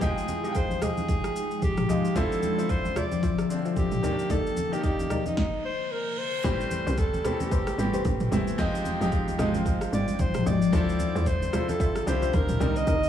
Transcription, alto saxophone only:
0.02 0.58 G#4 loud
0.56 0.84 C5 medium
0.83 1.63 G#4 loud
1.63 2.18 G4 medium
2.17 2.72 A4 loud
2.70 2.99 C5 loud
2.97 3.50 D5 loud
3.77 4.32 G4 loud
4.31 4.75 A4 loud
4.73 4.84 G4 loud
4.85 5.24 G4 medium
5.27 5.37 D#4 medium
5.38 5.63 D#4 medium
5.65 5.93 C5 loud
5.92 6.20 A#4 medium
6.18 7.00 C5 loud
6.99 7.43 A4 medium
7.41 8.21 G4 medium
9.94 10.22 D5 medium
10.20 10.49 C5 loud
10.47 11.29 D5 loud
11.27 11.71 C5 loud
11.70 12.09 A4 loud
12.08 12.36 C5 loud
12.35 12.78 A#4 loud
12.77 13.08 D#5 loud

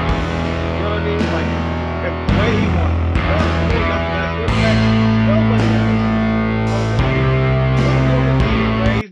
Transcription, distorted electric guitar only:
0.00 2.27 E2 loud
2.28 2.58 G2 loud
2.61 3.06 E2 medium
3.16 3.69 E2 loud
3.70 4.47 E3 loud
4.48 6.97 A2 loud
6.99 8.38 C3 loud
8.40 9.01 A2 loud

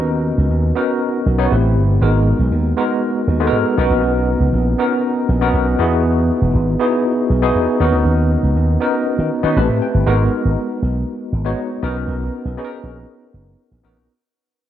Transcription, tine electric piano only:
0.00 0.56 B3 medium
0.00 0.56 C#4 medium
0.00 0.56 D#4 medium
0.00 0.56 F#4 medium
0.00 0.56 A#4 loud
0.00 1.52 B4 medium
0.75 1.25 B3 medium
0.75 1.25 C#4 medium
0.75 1.25 D#4 medium
0.75 1.26 F#4 medium
0.75 1.26 A#4 medium
1.38 1.51 B3 loud
1.38 1.51 C#4 medium
1.38 1.51 D#4 medium
1.38 1.52 F#4 medium
1.38 1.52 C#5 loud
1.51 1.91 A3 medium
1.51 1.92 C4 medium
1.51 1.92 E4 medium
1.51 1.92 G4 medium
1.51 1.92 B4 medium
2.01 2.61 G#3 medium
2.01 2.61 B3 medium
2.01 2.61 D#4 medium
2.01 2.61 F#4 medium
2.01 2.61 A#4 medium
2.77 3.26 G#3 medium
2.77 3.26 B3 medium
2.77 3.27 D#4 medium
2.77 3.27 F#4 medium
2.77 3.27 A#4 loud
3.40 3.78 G#3 medium
3.40 3.76 B3 medium
3.40 3.77 D#4 medium
3.40 3.78 F#4 medium
3.40 3.47 A4 medium
3.47 3.78 A#4 loud
3.78 4.58 B3 medium
3.78 4.58 C#4 medium
3.78 4.59 D#4 medium
3.78 4.59 F#4 medium
3.78 4.59 A#4 loud
4.78 5.28 B3 medium
4.78 5.28 C#4 medium
4.78 5.28 D#4 medium
4.78 5.28 F#4 medium
4.78 5.28 A#4 medium
5.41 5.77 B3 medium
5.41 5.79 C#4 medium
5.41 5.78 D#4 medium
5.41 5.78 F#4 medium
5.41 5.80 A#4 loud
5.79 6.59 B3 medium
5.79 6.60 D#4 medium
5.79 6.60 E4 medium
5.79 6.60 F#4 medium
5.79 6.60 G#4 loud
6.79 7.29 B3 medium
6.79 7.29 D#4 medium
6.79 7.29 E4 medium
6.79 7.29 F#4 medium
6.79 7.30 G#4 loud
7.42 7.79 B3 medium
7.42 7.79 D#4 medium
7.42 7.80 E4 medium
7.42 7.80 F#4 medium
7.42 7.81 G#4 loud
7.80 8.61 B3 medium
7.80 8.61 C#4 medium
7.80 8.61 D#4 medium
7.80 8.61 F#4 medium
7.80 8.61 A#4 loud
8.80 9.30 B3 medium
8.80 9.30 C#4 medium
8.80 9.30 D#4 medium
8.80 9.31 F#4 medium
8.80 9.31 A#4 medium
9.43 9.56 B3 medium
9.43 9.56 C#4 medium
9.43 9.56 D#4 medium
9.43 9.57 F#4 medium
9.43 9.56 B4 loud
9.56 9.97 A3 medium
9.56 9.97 C4 medium
9.56 9.97 E4 medium
9.56 9.97 G4 medium
9.56 9.97 B4 medium
9.56 9.80 A5 medium
9.82 10.05 G5 medium
10.06 10.85 G#3 loud
10.06 10.86 B3 medium
10.06 10.86 D#4 medium
10.06 10.86 F#4 loud
10.06 10.86 A#4 loud
11.45 11.75 G#3 medium
11.45 11.75 B3 medium
11.45 11.75 D#4 medium
11.45 11.75 F#4 medium
11.45 11.75 C#5 loud
11.82 12.43 B3 medium
11.82 12.43 C#4 medium
11.82 12.43 D#4 medium
11.82 12.43 F#4 medium
11.82 12.44 A#4 loud
12.57 13.37 B3 medium
12.57 13.37 C#4 medium
12.57 13.37 D#4 medium
12.57 13.37 F#4 medium
12.57 12.64 G#4 medium
12.65 13.40 A#4 loud
13.83 14.04 B3 medium
13.83 14.04 C#4 medium
13.83 14.04 D#4 medium
13.83 14.04 F#4 medium
13.83 14.04 A#4 loud

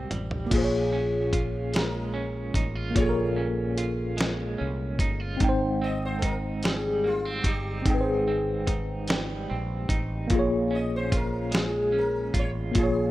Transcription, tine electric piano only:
0.00 0.45 G3 medium
0.00 0.47 D#4 medium
0.00 0.49 G4 medium
0.00 0.53 A#4 medium
0.00 0.54 C5 medium
0.46 2.90 A#3 medium
0.50 2.92 F4 medium
0.50 2.94 G#4 medium
0.58 0.61 C5 medium
0.64 2.99 C#5 medium
2.91 5.34 A#3 medium
2.91 5.36 F4 medium
2.99 5.38 G#4 medium
2.99 3.06 A4 medium
3.09 5.44 A#4 medium
5.37 7.80 C4 medium
5.41 7.82 D#4 medium
5.41 7.84 G5 medium
5.49 7.86 C5 medium
7.82 10.25 C4 medium
7.87 10.27 D#4 medium
7.87 10.29 G5 medium
7.94 7.97 B4 medium
8.01 10.34 C5 medium
10.28 12.70 A#3 medium
10.28 12.72 F4 medium
10.35 12.74 G#4 medium
10.35 12.76 C#5 medium
12.72 13.10 A#3 medium
12.72 13.10 F4 medium
12.79 13.10 G#4 medium
12.83 13.10 C#5 medium

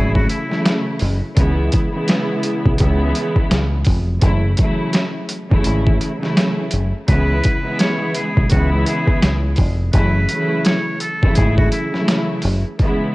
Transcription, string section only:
0.00 0.44 C#3 loud
0.00 0.44 E3 medium
0.00 0.45 F#3 medium
0.00 0.45 A3 medium
0.00 0.45 E4 loud
0.50 1.15 C#3 loud
0.50 1.15 E3 medium
0.50 1.15 F#3 medium
0.50 1.15 A3 loud
0.50 1.15 E4 loud
1.37 1.88 C#3 loud
1.37 1.89 E3 medium
1.37 1.89 G#3 medium
1.37 1.89 B3 medium
1.37 1.89 E4 loud
1.92 2.73 C#3 loud
1.92 2.73 E3 loud
1.92 2.73 G#3 loud
1.92 2.73 B3 loud
1.92 2.73 E4 loud
2.79 3.96 C#3 loud
2.79 3.96 E3 loud
2.79 3.96 G#3 loud
2.79 3.96 B3 loud
2.79 3.96 E4 loud
4.22 4.56 C#3 medium
4.22 4.56 E3 medium
4.22 4.56 F#3 medium
4.22 4.56 A3 medium
4.22 4.56 E4 loud
4.58 5.25 C#3 loud
4.58 5.25 E3 loud
4.58 5.25 F#3 loud
4.58 5.25 A3 loud
4.58 5.25 E4 loud
5.51 6.16 C#3 loud
5.51 6.16 E3 medium
5.51 6.16 F#3 medium
5.51 6.16 A3 medium
5.51 6.16 E4 loud
6.21 6.86 C#3 loud
6.21 6.86 E3 medium
6.21 6.87 F#3 medium
6.21 6.87 A3 loud
6.21 6.87 E4 loud
7.08 7.60 C#3 loud
7.08 7.60 E3 medium
7.08 7.60 G#3 medium
7.08 7.60 B3 medium
7.08 7.60 E4 loud
7.63 8.44 C#3 loud
7.63 8.44 E3 loud
7.63 8.45 G#3 loud
7.63 8.45 B3 loud
7.63 8.45 E4 loud
8.51 9.67 C#3 loud
8.51 9.67 E3 loud
8.51 9.68 G#3 loud
8.51 9.68 B3 loud
8.51 9.68 E4 loud
9.94 10.27 C#3 medium
9.94 10.27 E3 medium
9.94 10.27 F#3 medium
9.94 10.27 A3 medium
9.94 10.28 E4 loud
10.29 10.96 C#3 loud
10.29 10.96 E3 loud
10.29 10.96 F#3 loud
10.29 10.96 A3 loud
10.29 10.97 E4 loud
11.23 11.87 C#3 loud
11.23 11.87 E3 medium
11.23 11.87 F#3 medium
11.23 11.87 A3 medium
11.23 11.88 E4 loud
11.93 12.58 C#3 loud
11.93 12.58 E3 loud
11.93 12.58 F#3 medium
11.93 12.58 A3 loud
11.93 12.58 E4 loud
12.80 13.14 C#3 loud
12.80 13.14 E3 medium
12.80 13.14 G#3 medium
12.80 13.14 B3 medium
12.80 13.14 E4 loud

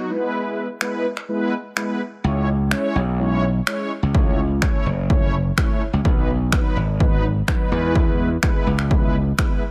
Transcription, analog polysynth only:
0.00 0.10 F#4 loud
0.10 0.67 G#3 loud
0.10 0.67 B3 medium
0.10 0.67 E4 medium
0.10 0.67 B4 loud
0.81 1.06 G#3 loud
0.81 1.06 B3 medium
0.81 1.06 E4 medium
0.81 1.06 B4 loud
1.29 1.53 G#3 loud
1.29 1.54 B3 medium
1.29 1.54 E4 medium
1.29 1.54 B4 loud
1.76 2.01 G#3 medium
1.76 2.01 B3 medium
1.76 2.01 E4 medium
1.76 2.01 B4 loud
2.24 2.49 G#3 medium
2.24 2.49 C#4 medium
2.24 2.49 E4 medium
2.24 2.49 C#5 loud
2.71 2.96 G#3 loud
2.71 2.96 C#4 medium
2.71 2.96 E4 medium
2.71 2.97 C#5 loud
3.19 3.44 G#3 loud
3.19 3.44 C#4 loud
3.19 3.44 E4 medium
3.19 3.44 C#5 loud
3.67 3.92 G#3 medium
3.67 3.92 C#4 medium
3.67 3.92 E4 medium
3.67 3.92 C#5 loud
4.14 4.39 A3 medium
4.14 4.39 C#4 medium
4.14 4.39 E4 medium
4.14 4.39 C#5 loud
4.62 4.87 A3 loud
4.62 4.87 C#4 medium
4.62 4.87 E4 medium
4.62 4.87 C#5 loud
5.10 5.34 A3 loud
5.10 5.34 C#4 loud
5.10 5.35 E4 loud
5.10 5.35 C#5 loud
5.57 5.82 A3 medium
5.57 5.82 C#4 medium
5.57 5.82 E4 medium
5.57 5.82 C#5 loud
6.05 6.30 F#3 medium
6.05 6.30 B3 medium
6.05 6.30 D#4 medium
6.05 6.30 B4 loud
6.53 6.77 F#3 loud
6.53 6.77 B3 medium
6.53 6.78 D#4 medium
6.53 6.78 B4 loud
7.00 7.25 F#3 loud
7.00 7.25 B3 medium
7.00 7.25 D#4 loud
7.00 7.25 B4 loud
7.48 7.72 F#3 medium
7.48 7.70 B3 medium
7.48 7.72 D#4 medium
7.48 7.71 B4 loud
7.72 8.29 G#3 loud
7.72 8.29 B3 medium
7.72 8.29 E4 medium
7.72 8.29 B4 loud
8.43 8.68 G#3 loud
8.43 8.68 B3 loud
8.43 8.68 E4 medium
8.43 8.68 B4 loud
8.91 9.15 G#3 loud
8.91 9.15 B3 medium
8.91 9.16 E4 medium
8.91 9.16 B4 loud
9.38 9.63 G#3 medium
9.38 9.63 B3 medium
9.38 9.63 E4 medium
9.38 9.63 B4 loud

